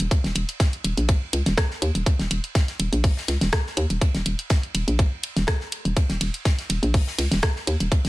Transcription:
0.00 closed hi-hat soft
0.00 ride soft
0.11 kick loud
0.11 closed hi-hat medium
0.11 ride medium
0.24 0.32 D#1 loud
0.24 snare soft
0.24 closed hi-hat soft
0.35 0.44 D#1 medium
0.35 closed hi-hat loud
0.35 ride medium
0.49 closed hi-hat soft
0.60 kick loud
0.60 snare loud
0.60 closed hi-hat medium
0.60 ride medium
0.73 closed hi-hat soft
0.84 0.93 D#1 medium
0.84 closed hi-hat loud
0.84 ride medium
0.97 1.14 A#1 medium
0.97 closed hi-hat soft
1.09 kick loud
1.09 closed hi-hat medium
1.09 ride loud
1.33 1.42 C#2 medium
1.33 closed hi-hat loud
1.33 ride medium
1.46 1.54 D#1 loud
1.46 snare soft
1.46 closed hi-hat soft
1.57 kick loud
1.57 cross-stick loud
1.57 snare loud
1.57 closed hi-hat medium
1.57 ride medium
1.71 snare medium
1.82 1.91 D#2 loud
1.82 closed hi-hat loud
1.82 ride medium
1.95 2.03 D#1 medium
1.95 closed hi-hat soft
2.06 kick loud
2.06 closed hi-hat medium
2.06 ride medium
2.19 2.27 D#1 loud
2.19 snare medium
2.19 closed hi-hat soft
2.31 2.40 D#1 medium
2.31 closed hi-hat medium
2.31 ride medium
2.44 closed hi-hat soft
2.55 kick loud
2.55 snare loud
2.55 closed hi-hat medium
2.55 ride medium
2.68 snare soft
2.68 closed hi-hat soft
2.79 2.88 D#1 medium
2.79 closed hi-hat loud
2.79 ride medium
2.93 3.09 A#1 medium
2.93 closed hi-hat soft
2.93 ride soft
3.04 kick loud
3.04 closed hi-hat medium
3.04 open hi-hat medium
3.17 snare medium
3.28 3.37 C#2 medium
3.28 snare soft
3.28 closed hi-hat loud
3.28 ride medium
3.41 3.49 D#1 loud
3.41 snare medium
3.41 closed hi-hat soft
3.52 kick loud
3.52 cross-stick loud
3.52 snare loud
3.52 closed hi-hat medium
3.52 ride medium
3.67 snare medium
3.77 3.86 D#2 loud
3.77 closed hi-hat loud
3.77 ride medium
3.90 3.98 D#1 medium
3.90 closed hi-hat soft
3.90 ride soft
4.01 kick loud
4.01 closed hi-hat medium
4.01 ride medium
4.14 4.22 D#1 loud
4.14 snare medium
4.14 closed hi-hat soft
4.26 4.35 D#1 medium
4.26 closed hi-hat loud
4.26 ride medium
4.39 closed hi-hat soft
4.50 kick loud
4.50 snare loud
4.50 closed hi-hat soft
4.50 ride medium
4.63 closed hi-hat soft
4.74 4.84 D#1 medium
4.74 closed hi-hat loud
4.74 ride medium
4.88 5.04 A#1 medium
4.88 closed hi-hat soft
4.99 kick loud
4.99 closed hi-hat medium
4.99 ride medium
5.23 closed hi-hat loud
5.23 ride medium
5.36 5.44 D#1 loud
5.36 snare soft
5.36 closed hi-hat soft
5.47 kick loud
5.47 cross-stick loud
5.47 snare loud
5.47 closed hi-hat medium
5.47 ride medium
5.60 snare medium
5.72 closed hi-hat loud
5.72 ride medium
5.85 5.93 D#1 medium
5.85 closed hi-hat soft
5.97 kick loud
5.97 closed hi-hat medium
5.97 ride loud
6.09 6.17 D#1 loud
6.09 snare medium
6.09 closed hi-hat soft
6.21 6.30 D#1 medium
6.21 closed hi-hat medium
6.21 ride medium
6.34 closed hi-hat soft
6.45 kick loud
6.45 snare loud
6.45 closed hi-hat medium
6.45 ride medium
6.59 snare soft
6.59 closed hi-hat soft
6.69 6.79 D#1 medium
6.69 closed hi-hat medium
6.69 ride medium
6.83 6.99 A#1 medium
6.83 closed hi-hat soft
6.83 ride soft
6.94 kick loud
6.94 closed hi-hat medium
6.94 open hi-hat medium
7.07 snare soft
7.18 7.27 C#2 medium
7.18 snare soft
7.18 closed hi-hat medium
7.18 ride medium
7.31 7.39 D#1 loud
7.31 snare medium
7.31 closed hi-hat soft
7.43 kick loud
7.43 cross-stick loud
7.43 snare loud
7.43 closed hi-hat medium
7.43 ride medium
7.56 snare medium
7.67 7.76 D#2 loud
7.67 closed hi-hat medium
7.67 ride medium
7.80 7.88 D#1 medium
7.80 closed hi-hat soft
7.80 ride soft
7.92 kick loud
7.92 closed hi-hat medium
7.92 ride loud
8.05 8.08 D#1 loud
8.05 snare medium
8.05 closed hi-hat soft

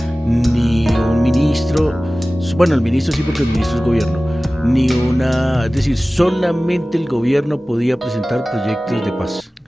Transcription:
0.00 0.41 D#2 medium
0.00 0.84 A#3 medium
0.00 0.83 D#4 medium
0.00 0.86 F4 medium
0.00 0.87 F#4 medium
0.00 0.91 C#5 medium
0.00 3.57 E5 medium
0.00 3.58 G#5 medium
0.44 0.85 D2 medium
0.44 closed hi-hat medium
0.86 1.74 D#2 loud
0.86 3.51 A#3 medium
0.86 3.50 D#4 medium
0.86 kick loud
0.86 closed hi-hat medium
0.90 3.52 F4 medium
0.90 3.54 F#4 medium
0.95 3.55 C#5 medium
1.34 closed hi-hat soft
1.77 3.08 F2 medium
1.77 kick medium
1.77 closed hi-hat medium
2.22 closed hi-hat medium
2.66 closed hi-hat soft
3.11 3.52 D2 medium
3.11 snare medium
3.11 closed hi-hat medium
3.35 snare medium
3.53 4.41 D#2 medium
3.53 6.17 D#3 medium
3.53 6.18 A#3 medium
3.53 kick loud
3.53 closed hi-hat medium
3.57 6.19 F4 medium
3.57 6.20 F#4 medium
3.62 6.21 C#5 medium
4.00 closed hi-hat medium
4.44 5.74 D#2 medium
4.44 kick medium
4.44 closed hi-hat soft
4.88 snare soft
4.88 closed hi-hat medium
5.32 closed hi-hat soft
5.55 mid tom medium
5.77 6.19 G1 medium
5.77 closed hi-hat soft
5.77 mid tom medium
5.99 floor tom medium
6.18 8.83 G#3 medium
6.18 8.84 D#4 soft
6.23 8.85 F#4 soft
6.23 7.98 A#4 medium
6.28 7.99 B4 medium
8.01 8.22 B4 soft
8.01 8.22 D#5 soft
8.23 8.44 C#5 soft
8.23 8.44 F5 soft
8.46 8.66 D#5 soft
8.46 8.66 F#5 medium
8.69 9.10 B4 soft
8.69 9.10 D#5 soft
8.86 9.40 F#3 soft
8.86 9.40 C#4 soft
8.86 9.40 D#4 soft
8.92 9.40 E4 medium
8.92 9.40 G#4 soft
8.92 8.99 A4 soft
9.02 9.40 A#4 medium

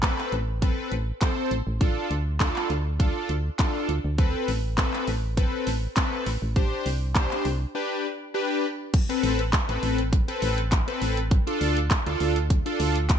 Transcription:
0.00 0.14 A1 medium
0.00 0.34 C4 loud
0.00 0.34 A4 medium
0.00 0.34 B4 loud
0.00 kick loud
0.00 clap loud
0.00 closed hi-hat medium
0.18 clap medium
0.32 0.74 A1 loud
0.32 closed hi-hat soft
0.62 0.94 C4 medium
0.62 0.94 A4 medium
0.62 0.94 B4 loud
0.62 kick loud
0.62 closed hi-hat medium
0.92 1.12 A1 medium
0.92 closed hi-hat medium
1.21 1.53 C4 loud
1.21 1.53 A4 medium
1.21 1.53 C5 loud
1.21 kick loud
1.21 clap loud
1.21 closed hi-hat medium
1.51 1.62 A1 medium
1.51 closed hi-hat medium
1.67 1.97 A1 medium
1.81 2.12 D4 loud
1.81 2.12 F4 medium
1.81 2.13 A4 loud
1.81 kick loud
1.81 closed hi-hat medium
2.10 2.52 D2 medium
2.10 closed hi-hat soft
2.40 2.72 D4 loud
2.40 2.72 F4 medium
2.40 2.72 A4 loud
2.40 kick loud
2.40 clap loud
2.40 closed hi-hat medium
2.56 clap medium
2.70 3.11 D2 loud
2.70 closed hi-hat medium
2.99 3.31 D4 medium
2.99 3.31 F4 medium
2.99 3.31 A4 loud
2.99 kick loud
2.99 closed hi-hat medium
3.29 3.50 D2 medium
3.29 closed hi-hat medium
3.59 3.91 D4 loud
3.59 3.91 F4 medium
3.59 3.91 A4 loud
3.59 kick loud
3.59 clap loud
3.59 closed hi-hat medium
3.89 4.00 D2 medium
3.89 closed hi-hat medium
4.04 4.35 D2 medium
4.18 4.50 C4 loud
4.18 4.50 A4 medium
4.18 4.50 B4 loud
4.18 kick loud
4.18 closed hi-hat medium
4.48 4.90 A1 medium
4.48 open hi-hat medium
4.78 5.09 C4 medium
4.78 5.10 A4 medium
4.78 5.10 B4 loud
4.78 kick loud
4.78 clap loud
4.78 closed hi-hat medium
4.94 clap medium
5.08 5.49 A1 loud
5.08 open hi-hat medium
5.37 5.69 C4 medium
5.37 5.69 A4 medium
5.37 5.69 B4 loud
5.37 kick loud
5.37 closed hi-hat medium
5.67 5.88 A1 medium
5.67 open hi-hat medium
5.96 6.28 C4 medium
5.96 6.28 A4 medium
5.96 6.29 B4 loud
5.96 kick loud
5.96 clap loud
5.96 closed hi-hat medium
6.26 6.37 A1 medium
6.26 open hi-hat medium
6.42 6.73 A1 medium
6.56 6.88 D4 loud
6.56 6.88 G4 medium
6.56 6.88 C5 loud
6.56 kick loud
6.56 closed hi-hat medium
6.86 7.27 C2 medium
6.86 open hi-hat medium
7.15 7.47 D4 loud
7.15 7.47 G4 medium
7.15 7.47 C5 loud
7.15 kick loud
7.15 clap loud
7.15 closed hi-hat medium
7.31 clap medium
7.45 7.66 C2 loud
7.45 open hi-hat medium
7.75 8.06 D4 medium
7.75 8.07 G4 medium
7.75 8.07 B4 loud
8.34 8.66 D4 loud
8.34 8.66 G4 medium
8.34 8.66 B4 loud
8.94 kick loud
8.94 closed hi-hat medium
8.94 crash loud
9.09 9.41 C4 medium
9.09 9.41 A4 medium
9.09 9.41 B4 loud
9.09 closed hi-hat medium
9.23 9.55 A1 medium
9.23 open hi-hat medium
9.39 closed hi-hat medium
9.53 kick loud
9.53 clap loud
9.53 closed hi-hat medium
9.69 9.79 A1 medium
9.69 10.00 C4 medium
9.69 10.00 A4 medium
9.69 10.00 B4 medium
9.69 closed hi-hat medium
9.83 10.24 A1 loud
9.83 open hi-hat medium
9.98 closed hi-hat medium
10.13 kick loud
10.13 closed hi-hat medium
10.28 10.60 C4 medium
10.28 10.60 A4 medium
10.28 10.60 B4 loud
10.28 closed hi-hat medium
10.42 10.84 A1 loud
10.42 open hi-hat medium
10.58 closed hi-hat medium
10.72 kick loud
10.72 clap loud
10.72 closed hi-hat medium
10.87 11.19 C4 medium
10.87 11.19 A4 medium
10.87 11.19 B4 loud
10.87 closed hi-hat medium
11.02 11.43 A1 medium
11.02 open hi-hat medium
11.17 closed hi-hat medium
11.31 kick loud
11.31 closed hi-hat medium
11.47 11.78 D4 loud
11.47 11.79 F4 medium
11.47 11.79 A4 loud
11.47 closed hi-hat medium
11.61 11.93 D2 medium
11.61 open hi-hat medium
11.77 closed hi-hat medium
11.91 kick loud
11.91 clap loud
11.91 closed hi-hat medium
12.06 12.16 D2 medium
12.06 12.38 D4 medium
12.06 12.38 F4 medium
12.06 12.38 A4 loud
12.06 closed hi-hat medium
12.20 12.62 D2 loud
12.20 open hi-hat medium
12.36 closed hi-hat medium
12.50 kick loud
12.50 closed hi-hat medium
12.66 12.97 D4 medium
12.66 12.97 F4 medium
12.66 12.98 A4 loud
12.66 closed hi-hat medium
12.80 13.19 D2 loud
12.80 open hi-hat medium
12.96 closed hi-hat medium
13.09 kick loud
13.09 clap loud
13.09 closed hi-hat medium

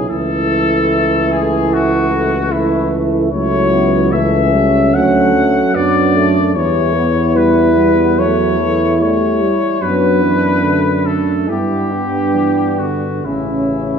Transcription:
0.00 0.10 B1 soft
0.09 3.29 C#2 soft
0.09 2.48 E3 medium
0.09 2.48 A3 medium
0.09 2.35 E4 medium
0.09 1.29 A4 medium
1.31 1.72 G#4 medium
1.73 2.53 F#4 medium
2.52 3.32 E3 medium
2.52 3.31 A3 medium
2.52 2.92 E4 medium
2.52 3.31 E4 medium
3.32 4.95 C#2 medium
3.32 4.14 F#3 medium
3.32 3.69 A3 medium
3.32 4.09 E4 medium
3.32 4.08 C#5 medium
3.73 4.13 B3 medium
4.11 4.55 E3 medium
4.11 4.92 A3 medium
4.11 5.74 C#4 medium
4.11 4.93 E5 medium
4.54 4.93 G3 medium
4.94 5.59 D2 medium
4.94 5.34 F#3 medium
4.94 5.73 A3 medium
4.94 5.74 F#5 medium
5.35 6.38 F#3 medium
5.74 6.57 F#2 medium
5.74 6.15 B3 medium
5.74 6.55 D4 medium
5.74 6.54 D5 medium
6.15 6.54 A3 medium
6.54 9.56 E2 medium
6.54 7.37 E3 medium
6.54 6.93 G3 medium
6.54 9.78 E4 medium
6.54 7.33 C#5 medium
6.95 8.19 B3 medium
7.36 7.77 G3 medium
7.36 8.19 B4 medium
7.78 8.20 G3 medium
8.18 8.58 F#3 medium
8.18 9.00 A3 medium
8.18 9.00 C#5 medium
8.59 9.03 E3 medium
9.00 9.66 G3 medium
9.00 9.43 A3 soft
9.00 9.81 C#5 medium
9.42 9.83 G3 soft
9.81 11.51 F#2 soft
9.81 10.23 F#3 soft
9.81 10.63 B3 soft
9.81 11.45 D4 medium
9.81 11.06 B4 medium
10.22 10.66 E3 soft
10.64 11.20 D3 soft
10.64 11.06 A3 soft
11.06 11.48 A3 soft
11.06 11.48 A4 medium
11.48 13.24 G2 soft
11.48 12.37 G3 soft
11.48 13.21 B3 soft
11.48 11.92 E4 soft
11.48 12.79 G4 medium
11.91 13.08 D4 soft
12.35 12.81 E3 soft
12.79 13.27 D3 soft
12.79 13.25 F#4 medium
13.25 13.99 A1 soft
13.25 13.99 C#3 soft
13.25 13.99 C#4 soft
13.25 13.99 E4 medium

